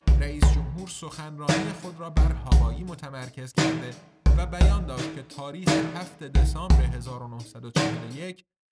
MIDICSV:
0, 0, Header, 1, 2, 480
1, 0, Start_track
1, 0, Tempo, 697674
1, 294, Time_signature, 6, 3, 24, 8
1, 5669, End_track
2, 0, Start_track
2, 0, Title_t, "Drums"
2, 49, Note_on_c, 9, 42, 44
2, 52, Note_on_c, 9, 36, 81
2, 118, Note_off_c, 9, 42, 0
2, 121, Note_off_c, 9, 36, 0
2, 290, Note_on_c, 9, 42, 83
2, 292, Note_on_c, 9, 36, 115
2, 358, Note_off_c, 9, 42, 0
2, 361, Note_off_c, 9, 36, 0
2, 536, Note_on_c, 9, 42, 41
2, 604, Note_off_c, 9, 42, 0
2, 772, Note_on_c, 9, 42, 49
2, 841, Note_off_c, 9, 42, 0
2, 1013, Note_on_c, 9, 42, 80
2, 1023, Note_on_c, 9, 38, 87
2, 1082, Note_off_c, 9, 42, 0
2, 1092, Note_off_c, 9, 38, 0
2, 1253, Note_on_c, 9, 42, 47
2, 1322, Note_off_c, 9, 42, 0
2, 1490, Note_on_c, 9, 42, 49
2, 1492, Note_on_c, 9, 36, 77
2, 1559, Note_off_c, 9, 42, 0
2, 1561, Note_off_c, 9, 36, 0
2, 1731, Note_on_c, 9, 42, 89
2, 1732, Note_on_c, 9, 36, 104
2, 1800, Note_off_c, 9, 42, 0
2, 1801, Note_off_c, 9, 36, 0
2, 1975, Note_on_c, 9, 42, 42
2, 2044, Note_off_c, 9, 42, 0
2, 2213, Note_on_c, 9, 42, 47
2, 2281, Note_off_c, 9, 42, 0
2, 2452, Note_on_c, 9, 42, 79
2, 2461, Note_on_c, 9, 38, 95
2, 2521, Note_off_c, 9, 42, 0
2, 2530, Note_off_c, 9, 38, 0
2, 2691, Note_on_c, 9, 42, 47
2, 2760, Note_off_c, 9, 42, 0
2, 2929, Note_on_c, 9, 42, 47
2, 2931, Note_on_c, 9, 36, 83
2, 2997, Note_off_c, 9, 42, 0
2, 3000, Note_off_c, 9, 36, 0
2, 3168, Note_on_c, 9, 42, 79
2, 3171, Note_on_c, 9, 36, 114
2, 3237, Note_off_c, 9, 42, 0
2, 3240, Note_off_c, 9, 36, 0
2, 3417, Note_on_c, 9, 42, 42
2, 3421, Note_on_c, 9, 38, 30
2, 3485, Note_off_c, 9, 42, 0
2, 3490, Note_off_c, 9, 38, 0
2, 3652, Note_on_c, 9, 42, 50
2, 3721, Note_off_c, 9, 42, 0
2, 3892, Note_on_c, 9, 42, 78
2, 3902, Note_on_c, 9, 38, 98
2, 3961, Note_off_c, 9, 42, 0
2, 3971, Note_off_c, 9, 38, 0
2, 4134, Note_on_c, 9, 42, 46
2, 4203, Note_off_c, 9, 42, 0
2, 4367, Note_on_c, 9, 42, 47
2, 4370, Note_on_c, 9, 36, 82
2, 4436, Note_off_c, 9, 42, 0
2, 4439, Note_off_c, 9, 36, 0
2, 4609, Note_on_c, 9, 42, 85
2, 4611, Note_on_c, 9, 36, 110
2, 4677, Note_off_c, 9, 42, 0
2, 4680, Note_off_c, 9, 36, 0
2, 4855, Note_on_c, 9, 42, 41
2, 4924, Note_off_c, 9, 42, 0
2, 5088, Note_on_c, 9, 42, 46
2, 5156, Note_off_c, 9, 42, 0
2, 5330, Note_on_c, 9, 42, 81
2, 5340, Note_on_c, 9, 38, 94
2, 5399, Note_off_c, 9, 42, 0
2, 5409, Note_off_c, 9, 38, 0
2, 5573, Note_on_c, 9, 42, 43
2, 5642, Note_off_c, 9, 42, 0
2, 5669, End_track
0, 0, End_of_file